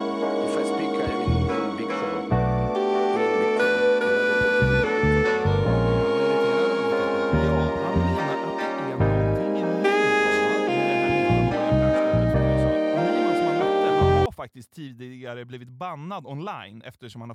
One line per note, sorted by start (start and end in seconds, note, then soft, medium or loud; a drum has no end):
0.00 0.22 G#3 medium
0.00 0.22 A#3 medium
0.00 0.23 C#4 medium
0.00 2.33 E4 loud
0.00 2.28 A#4 medium
0.00 2.28 F#5 medium
0.00 2.28 C#6 medium
0.22 1.76 G#3 medium
0.22 1.76 A#3 medium
0.22 1.76 C#4 medium
0.22 1.77 D#4 medium
1.07 muted fingered electric bass stroke soft
1.27 1.44 E1 medium
1.48 1.64 E3 medium
1.48 1.64 A#3 medium
1.48 1.65 C#4 medium
1.48 1.64 E4 medium
1.90 2.17 E3 medium
1.90 2.17 A#3 medium
1.90 2.17 C#4 medium
1.90 2.17 E4 medium
2.31 2.64 B1 medium
2.31 2.89 A3 loud
2.31 2.89 B3 loud
2.31 2.89 D4 loud
2.31 2.89 F#4 loud
2.31 5.62 B4 medium
2.31 5.62 A5 medium
2.31 5.62 D6 medium
2.75 3.18 G4 medium
2.94 3.52 A3 medium
2.94 3.52 B3 medium
2.94 3.52 D4 medium
2.94 3.52 F#4 medium
3.17 3.58 A4 loud
3.56 5.10 A3 medium
3.56 5.10 B3 medium
3.56 5.10 D4 medium
3.56 5.10 F#4 medium
3.56 3.97 B4 loud
4.01 4.85 B4 loud
4.41 muted fingered electric bass stroke soft
4.62 4.78 C2 loud
4.82 4.98 F#3 medium
4.82 4.99 B3 medium
4.82 4.98 D4 medium
4.82 4.98 F#4 medium
4.82 5.39 A4 loud
5.03 5.19 D2 medium
5.24 5.52 F#3 medium
5.24 5.52 B3 medium
5.24 5.52 D4 medium
5.24 5.52 F#4 loud
5.39 5.48 A4 medium
5.45 5.61 G1 medium
5.45 8.59 A#4 medium
5.65 5.98 A#1 medium
5.65 6.23 G#3 medium
5.65 6.23 C4 medium
5.65 6.23 C#4 medium
5.65 6.24 F4 loud
5.65 7.30 A#4 medium
5.65 7.30 G#5 medium
5.65 7.30 C#6 medium
6.28 6.86 G#3 medium
6.28 6.86 C4 medium
6.28 6.86 C#4 medium
6.28 6.87 F4 medium
6.91 7.33 G#3 medium
6.91 7.33 C4 medium
6.91 7.32 C#4 medium
6.91 7.33 F4 medium
7.33 7.65 D#2 loud
7.33 8.86 G3 medium
7.33 8.87 A#3 medium
7.33 8.87 C#4 medium
7.33 8.87 F4 medium
7.33 8.97 G4 medium
7.33 8.97 D#5 loud
7.33 8.97 A#5 loud
7.75 muted fingered electric bass stroke soft
7.96 8.12 F2 medium
8.17 8.33 G3 medium
8.17 8.33 C#4 medium
8.17 8.33 D#4 medium
8.17 8.33 G4 medium
8.58 8.86 G3 medium
8.58 8.86 C#4 medium
8.58 8.86 D#4 medium
8.58 8.86 G4 medium
9.00 9.32 G#1 loud
9.00 9.58 G3 loud
9.00 9.58 A#3 loud
9.00 9.58 C4 loud
9.00 12.30 D#4 medium
9.00 9.58 D#4 loud
9.00 12.30 C5 medium
9.00 12.30 G#5 medium
9.62 10.20 G#3 medium
9.62 10.20 A#3 medium
9.62 10.20 C4 medium
9.62 10.21 D#4 medium
9.85 10.69 G#4 loud
10.25 11.79 G#3 medium
10.25 11.79 A#3 medium
10.25 11.79 C4 medium
10.25 11.79 D#4 medium
10.68 11.51 F4 loud
11.09 muted fingered electric bass stroke soft
11.30 11.46 A#1 medium
11.51 11.67 G3 medium
11.51 11.67 C4 medium
11.51 11.67 D#4 medium
11.51 12.31 D#4 medium
11.51 11.67 G4 medium
11.72 11.88 C2 medium
11.93 12.20 D#3 medium
11.93 12.20 G3 medium
11.93 12.20 C4 medium
11.93 12.20 D#4 medium
12.13 12.30 A#1 medium
12.33 12.66 C2 loud
12.33 12.91 G3 medium
12.33 12.92 A#3 medium
12.33 13.98 D#4 medium
12.33 12.92 D#4 loud
12.33 12.99 D#4 medium
12.33 13.98 C5 medium
12.33 12.92 D5 medium
12.33 13.98 G5 medium
12.96 13.54 G3 medium
12.96 13.55 A#3 medium
12.96 13.55 D4 medium
12.96 13.55 D#4 medium
12.96 13.62 F4 loud
13.59 14.00 G3 medium
13.59 14.01 A#3 medium
13.59 14.02 D4 medium
13.59 14.01 D#4 medium
13.59 14.26 G4 loud
14.01 14.26 F1 loud
14.01 14.26 G3 medium
14.01 14.26 A3 medium
14.01 14.26 C4 medium
14.01 14.26 D#4 medium
14.01 14.26 C5 medium
14.01 14.26 G5 loud